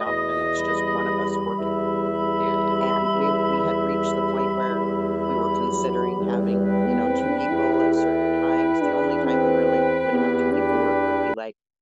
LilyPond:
<<
  \new Staff \with { instrumentName = "Flute" } { \time 12/8 \key e \minor \tempo 4. = 43 r8 b''4. b''4. b''4. b''4 | r8 g''4. g''4. g''4. g''4 | }
  \new Staff \with { instrumentName = "Oboe" } { \time 12/8 \key e \minor dis''4 r8 e''1 r8 | r8 b'4. b'4. b'4. b'4 | }
  \new Staff \with { instrumentName = "Clarinet" } { \time 12/8 \key e \minor r8 g'4. g'4. g'4. g'4 | b'4. g'8 a'8 b'2 g'4. | }
  \new Staff \with { instrumentName = "French horn" } { \time 12/8 \key e \minor r8 g4. g4. g4. g8 fis8 | g8. b16 c'16 d'16 e'4. d'8 c'4 b8 d'4 | }
  \new Staff \with { instrumentName = "Bassoon" } { \clef bass \time 12/8 \key e \minor e,4. e,4. e,4. e,4. | e,4. e,4. e,4. e,4. | }
>>